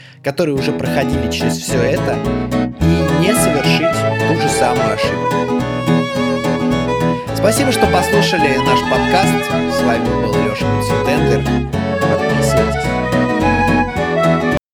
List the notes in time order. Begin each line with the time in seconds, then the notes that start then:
0.56 E2 E3 B3 D4 G#4
0.85 E3 B3 D4 G#4
1.01 B3 D4 G#4
1.12 E2 E3 B3 D4 G#4
1.40 E3 B3 D4 G#4
1.68 A1 C#3 E3 A3 C#4 G#4
1.96 C#3 E3 A3 C#4 G#4
2.12 A3 C#4 G#4
2.24 B1 B2 F#3 A3 D#4 F#4
2.51 B2 F#3 A3 D#4 F#4
2.80 E2 E3 B3 D4 G#4
2.99 C#5
3.08 E3 B3 D4 G#4 D5
3.24 B3 D4 G#4 E5
3.36 B1 E3 B3 D4 G#4
3.55 F#5
3.64 E3 B3 D4 G#4
3.82 E5
3.91 A1 C#3 E3 A3 C#4 G4 A4
4.11 A5
4.19 C#3 E3 A3 C#4 G4
4.35 A3 C#4 G4
4.39 G5
4.47 E1 C#3 E3 A3 C#4 G4
4.67 F#5
4.76 C#3 E3 A3 C#4 G4 E5
4.96 C#5
5.03 E1 E3 B3 D4 G#4 B4
5.08 D5
5.23 B4
5.31 E3 B3 D4 G#4
5.48 B3 D4 G#4
5.59 B1 E3 B3 D4 G#4 C#5
5.86 E3 B3 D4 G#4
6.15 E1 E3 B3 D4 G#4
6.44 E3 B3 D4 G#4
6.60 B3 D4 G#4
6.70 B1 E3 B3 D4 G#4 C#5
6.88 B4
7.00 E3 B3 D4 G#4
7.26 A1 C#3 E3 A3 C#4 G4 A4
7.46 E5
7.56 C#3 E3 A3 C#4 G4 F#5
7.73 A3 C#4 G4 G5
7.83 E2 C#3 E3 A3 C#4 G4
8.02 A5
8.12 C#3 E3 A3 C#4 G4
8.30 G#5
8.38 E1 E3 B3 D4 G#4
8.58 B5
8.66 E3 B3 D4 G#4
8.83 B3 D4 G#4 A5
8.94 B1 E3 B3 D4 G#4
9.12 G#5
9.23 E3 B3 D4 G#4 F#5
9.40 D5
9.49 E1 E3 B3 D4 G#4 E5
9.69 C#5
9.78 E3 B3 D4 G#4
9.94 B3 D4 G#4
10.05 B1 E3 B3 D4 G#4 B4
10.33 E3 B3 D4 G#4 C#5
10.60 G#1 D3 F#3 B3 F#4 G#4 B4
10.89 D3 F#3 B3 F#4 G#4
11.05 B3 F#4 G#4
11.17 C#2 C#3 G#3 B3 F4 G#4
11.45 C#3 G#3 B3 F4 G#4
11.73 F#2 C#3 E3 A3 C#4 F#4 A4
11.92 C#5
12.01 C#3 E3 A3 C#4 F#4
12.18 A3 C#4 F#4 D5
12.29 C#2 C#3 E3 A3 C#4 F#4
12.47 E5
12.57 C#3 E3 A3 C#4 F#4
12.74 F#5
12.83 B1 B2 F#3 A3 D#4 F#4 B4
13.03 D#5
13.12 B2 F#3 A3 D#4 F#4
13.29 A3 D#4 F#4
13.40 F#1 B2 F#3 A3 D#4 F#4 G#5
13.67 B2 F#3 A3 D#4 F#4
13.87 F#5
13.96 E2 E3 B3 D4 F#4 G#4 D5
14.16 E5
14.23 E3 B3 D4 G#4
14.40 B3 D4 G#4 D5
14.51 B1 E3 B3 D4 G#4